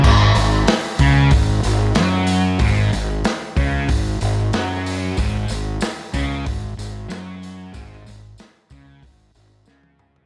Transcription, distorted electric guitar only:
0.04 G#2
0.35 G#2
1.00 C#3
1.32 G#2
1.65 G#2
1.96 F#3
2.62 G#2
2.93 G#2
3.57 C#3
3.89 G#2
4.22 G#2
4.55 F#3
5.18 G#2
5.51 G#2
6.14 C#3
6.45 G#2
6.77 G#2
7.08 F#3
7.73 G#2
8.07 G#2
8.71 C#3
9.04 G#2
9.36 G#2
9.67 C#3

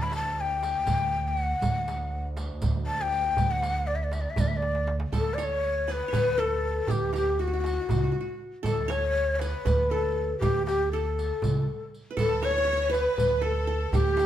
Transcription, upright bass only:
Already playing: D2
0.86 D2
1.62 D2
2.62 D2
3.38 D2
4.37 D2
5.12 D2
6.13 D2
6.90 D2
7.90 C#2
8.64 D2
9.65 D2
10.42 D2
11.42 C#2
12.17 D2
13.18 D2
13.92 D2

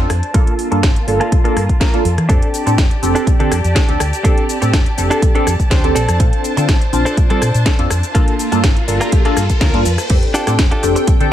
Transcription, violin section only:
Already playing: D4 C5 A5
0.34 A#3 F4
2.29 G4 D5 A5
5.95 D4 C5
8.15 A#3 F4
10.10 D4 A4 G5

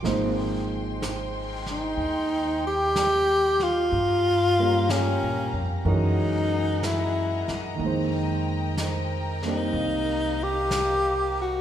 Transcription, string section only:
0.03 G#3 G5 C6
3.91 G4 F5 A#5
5.85 G#4 D#5 F#5 A#5
7.81 A#4 G5
9.75 F5

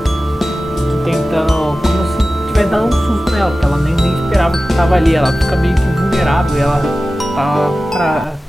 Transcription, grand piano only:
Already playing: D3 F3 A3 E4 D5
0.40 F3 A3 E4 A4
1.11 D3 F3 A3 E4 D5
1.83 F3 A3 E4 D5
2.55 F3 A3 E4 D5
3.26 F3 A3 E4 C5
3.98 C3 A3 E4 G4 C5
4.69 A3 E4 G4 C5
5.41 A3 E4 G4 C5
6.12 A3 E4 G4 C5
6.83 G2 A3 D4 G4 B4
7.54 A3 D4 G4 B4

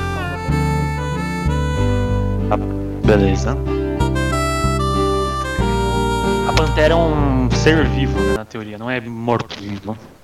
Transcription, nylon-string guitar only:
Already playing: F3 C4 D4 A4
0.48 D3 F3 C4 D4 A4
0.79 C4 D4 A4
1.11 F3 C4 D4 A4
1.43 C4 D4 A4
1.75 G2 D3 G3 B3 D4 A4
2.38 G3 B3 D4 A4
3.03 C3 G3 D4 E4 G4
3.34 D4 E4 G4
3.66 C3 G3 D4 E4 G4
3.97 D4 E4 G4
4.29 G3 D4 E4 G4
4.94 C3 G3 D4 E4 G4
5.25 D4 E4 G4
5.58 A#2 D3 G3 A#3 D4 G4
5.90 G3 A#3 D4 G4
6.22 A#2 D3 G3 A#3 D4 G4
6.54 G3 A#3 D4 G4
6.85 G3 A#3 D4 G4
7.50 A#2 D3 G3 A#3 D4 G4
7.82 G3 C4 D4 G4
8.14 C3 E3 G3 C4 D4 G4

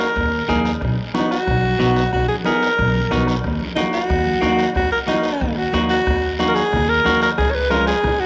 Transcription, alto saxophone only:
Already playing: A#4
1.17 D#4
1.32 F#4
2.13 F#4
2.29 G#4
2.46 A#4
3.76 D#4
3.93 F#4
4.76 F#4
4.92 A#4
5.09 D#4
5.58 F#4
5.74 F#4
5.90 F#4
6.48 A#4
6.55 G#4
6.89 A#4
7.23 A#4
7.38 G#4
7.50 C#5
7.55 B4
7.71 A#4
7.87 G#4
8.20 F#4

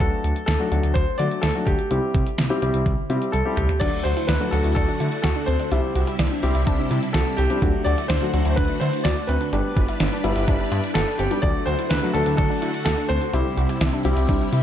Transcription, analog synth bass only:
0.00 D2
0.24 D2
0.48 D2
0.72 D2
0.84 D2
0.96 D2
1.19 D3
1.43 D2
1.67 D2
1.91 C2
2.15 C2
2.38 C2
2.62 C2
2.74 C2
2.86 C2
3.10 C3
3.34 C2
3.57 C2
3.81 D2
4.05 D2
4.29 D2
4.53 D2
4.64 D2
4.76 D2
5.00 D3
5.24 D2
5.48 D2
5.72 C2
5.95 C2
6.19 C2
6.43 C2
6.55 C2
6.67 C2
6.91 C3
7.14 C2
7.38 C2
7.62 D2
7.86 D2
8.10 D2
8.34 D2
8.45 D2
8.58 D2
8.81 D3
9.05 D2
9.29 D2
9.53 G1
9.77 G1
10.00 G1
10.24 G1
10.36 G1
10.48 G1
10.72 G2
10.95 G1
11.19 G1
11.43 D2
11.67 D2
11.91 D2
12.14 D2
12.26 D2
12.38 D2
12.62 D3
12.86 D2
13.10 D2
13.34 C2
13.57 C2
13.81 C2
14.05 C2
14.17 C2
14.29 C2
14.53 C3

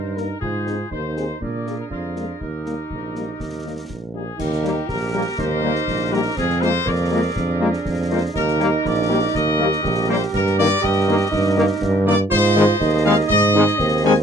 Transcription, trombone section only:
4.63 G3 A#3
5.14 G3 A#3
5.62 G3 A#3
6.13 G3 A#3
6.62 G#3 A#3
7.11 G#3 A#3
7.60 G#3 A#3
8.10 G#3 A#3
8.60 G3 A#3
9.09 G3 A#3
9.58 G3 A#3
10.08 G3 A#3
10.58 D#3 A#3
11.07 D#3 A#3
11.56 D#3 A#3
12.05 D#3 A#3
12.56 D#3 G#3
13.06 D#3 G#3
13.56 D#3 G#3
14.05 D#3 G#3

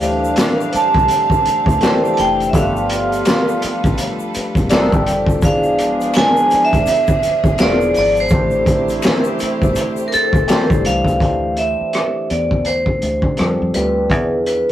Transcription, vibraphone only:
Already playing: F5
0.76 A5
2.14 A5
2.20 G5
2.49 E5
2.56 F5
5.45 F5
6.17 G#5
6.65 E5
6.89 E5
7.61 D5
7.97 D5
8.20 C5
10.08 A#4
10.14 A4
10.86 F5
11.58 E5
12.30 D5
12.66 C5
13.74 B4
14.47 B4

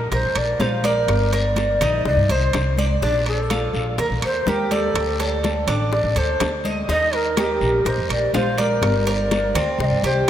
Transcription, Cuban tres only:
Already playing: A#4
0.12 A#4
0.60 F4
0.85 D5
1.33 A#4
1.82 D#4
2.30 C5
2.79 D5
3.02 D4
3.51 F4
3.99 A#4
4.48 G4
4.72 D5
5.20 A4
5.68 D4
6.16 A4
6.65 D#5
6.89 D#4
7.38 G4
7.86 A#4
8.34 F4
8.58 D5
9.07 A#4
9.55 C4
10.04 G4

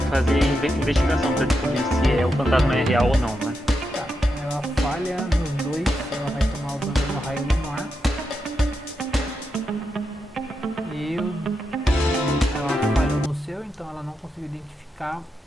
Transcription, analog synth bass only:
0.14 D2
0.41 D3
0.68 D2
0.82 A1
0.96 D2
1.37 D2
1.50 D3
1.64 D3
1.91 D2
2.05 D3
2.19 F2
2.46 D2
2.59 D3
2.73 D2
3.00 A1
11.87 D2
12.28 D2
12.41 D3
12.55 D3
12.82 A2
12.96 D2

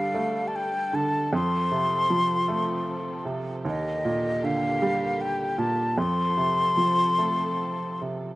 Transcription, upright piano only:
Already playing: G2 D3 G3
0.14 A3
0.93 D3
1.33 F2
1.72 C3
2.10 F3
2.48 A3
3.25 C3
3.65 D#2
4.05 A#2
4.43 D3
4.82 G3
5.58 A#2
5.98 F2
6.37 C3
6.77 F3
7.18 A3
8.01 C3

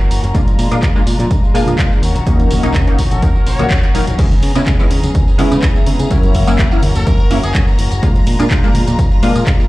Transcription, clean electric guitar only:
Already playing: C#4 F#4
0.10 E3 A#3 C#4 F#4
0.23 A#3 C#4 F#4
0.34 F3 G#3 D4 F4
0.58 F3 G#3 D4 F4
0.82 F3 G#3 D4 F4
0.94 G#3 D4 F4
1.19 G#3 D4 F4
1.43 G#3 D4 F4
1.54 F3 G#3 D4 F4
1.78 F3 G#3 D4 F4
2.02 A#3 C#4 F#4
2.15 C#4 F#4
2.26 A#3 C#4 F#4
2.50 A#3 C#4 F#4
2.74 A#3 C#4 F#4
2.87 C#4 F#4
3.11 C#4 F#4
3.35 C#4 F#4
3.46 A#3 C#4 F#4
3.70 A#3 C#4 F#4
3.94 A#3 C#4 F#4
4.07 C#4 F#4
4.18 E3 B3 C#4 G#4
4.31 B3 C#4 G#4
4.66 E3 B3 C#4 G#4
4.90 E3 B3 C#4 G#4
5.03 B3 C#4 G#4
5.27 B3 C#4 G#4
5.38 E3 B3 C#4 G#4
5.62 E3 B3 C#4 G#4
5.86 E3 B3 C#4 G#4
5.99 B3 C#4 G#4
6.10 E3 A#3 C#4 F#4
6.23 A#3 C#4 F#4
6.58 E3 A#3 C#4 F#4
6.82 E3 A#3 C#4 F#4
6.95 A#3 C#4 F#4
7.19 A#3 C#4 F#4
7.30 E3 A#3 C#4 F#4
7.54 E3 A#3 C#4 F#4
7.78 E3 A#3 C#4 F#4
7.91 A#3 C#4 F#4
8.02 F3 G#3 D4 F4
8.15 G#3 D4 F4
8.50 F3 G#3 D4 F4
8.74 F3 G#3 D4 F4
8.87 G#3 D4 F4
9.11 G#3 D4 F4
9.22 F3 G#3 D4 F4
9.46 F3 G#3 D4 F4

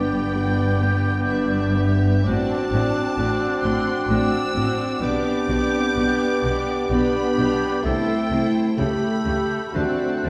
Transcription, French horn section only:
Already playing: B3 D4
2.26 C4 F#4
5.03 G4
5.95 B3
7.84 A3 E4
8.80 G4
9.74 C4 F#4

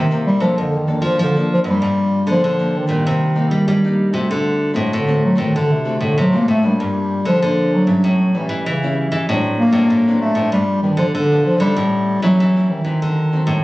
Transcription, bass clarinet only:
0.27 G3
0.41 F3
0.60 D3
0.77 D#3
1.04 F3
1.23 D3
1.54 F3
1.67 G3
2.30 F3
2.77 D#3
4.95 D3
5.25 F#3
5.38 D#3
5.56 D3
5.72 C3
6.02 D3
6.20 F#3
6.36 A#3
6.49 A3
6.65 G3
7.27 F3
7.74 F#3
8.36 E3
8.68 C#3
9.59 A#3
10.21 A3
10.52 G3
10.83 D#3
10.98 F3
11.16 D3
11.45 F3
11.60 G3
12.23 F#3
12.71 D#3

